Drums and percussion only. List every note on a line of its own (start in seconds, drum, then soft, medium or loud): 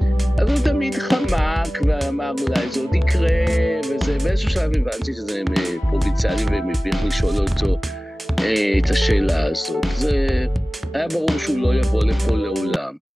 0.20 closed hi-hat medium
0.38 kick loud
0.47 snare soft
0.56 closed hi-hat medium
0.65 mid tom medium
0.92 closed hi-hat medium
1.10 snare loud
1.24 mid tom soft
1.28 closed hi-hat medium
1.38 kick loud
1.56 kick medium
1.65 closed hi-hat medium
1.83 kick loud
2.01 closed hi-hat medium
2.01 mid tom medium
2.38 closed hi-hat medium
2.47 mid tom medium
2.56 snare loud
2.74 closed hi-hat medium
3.02 mid tom soft
3.10 closed hi-hat medium
3.29 kick loud
3.47 closed hi-hat soft
3.47 mid tom medium
3.50 closed hi-hat soft
3.53 closed hi-hat medium
3.83 closed hi-hat medium
4.01 snare loud
4.01 mid tom medium
4.20 closed hi-hat medium
4.29 kick loud
4.47 kick medium
4.47 mid tom medium
4.56 closed hi-hat medium
4.74 kick loud
4.92 closed hi-hat medium
5.02 mid tom medium
5.28 closed hi-hat medium
5.47 mid tom medium
5.56 snare loud
5.65 closed hi-hat medium
6.02 closed hi-hat medium
6.02 mid tom medium
6.20 kick loud
6.29 snare soft
6.38 closed hi-hat medium
6.48 mid tom medium
6.74 kick medium
6.74 closed hi-hat medium
6.92 snare loud
7.02 mid tom medium
7.10 closed hi-hat medium
7.20 kick loud
7.20 closed hi-hat soft
7.22 closed hi-hat soft
7.25 closed hi-hat soft
7.27 closed hi-hat soft
7.29 closed hi-hat soft
7.31 closed hi-hat soft
7.34 closed hi-hat soft
7.36 kick medium
7.36 closed hi-hat soft
7.47 closed hi-hat medium
7.47 mid tom medium
7.52 mid tom medium
7.57 mid tom medium
7.61 mid tom soft
7.65 kick loud
7.83 closed hi-hat medium
7.83 mid tom medium
8.20 closed hi-hat medium
8.29 mid tom medium
8.38 snare loud
8.56 closed hi-hat medium
8.84 mid tom medium
8.93 closed hi-hat medium
9.11 kick loud
9.29 closed hi-hat medium
9.29 mid tom medium
9.65 closed hi-hat medium
9.83 snare loud
9.83 mid tom medium
10.01 closed hi-hat medium
10.11 kick loud
10.29 kick medium
10.29 mid tom medium
10.56 kick loud
10.74 closed hi-hat medium
10.83 mid tom medium
11.10 closed hi-hat medium
11.28 snare loud
11.28 mid tom medium
11.47 closed hi-hat medium
11.83 closed hi-hat medium
11.83 mid tom medium
12.01 kick loud
12.11 snare soft
12.20 closed hi-hat medium
12.29 mid tom medium
12.56 closed hi-hat medium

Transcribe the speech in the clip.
אז הוא תמיד חמק ואמר אולי זה עוד יקרה, וזה, באיזשהו שלב הבנתי שזה אה, פרובינציאלי ומביך לשאול אותו אה, את השאלה הזאת. זה היה ברור שהוא לא יבוא לפה לעולם.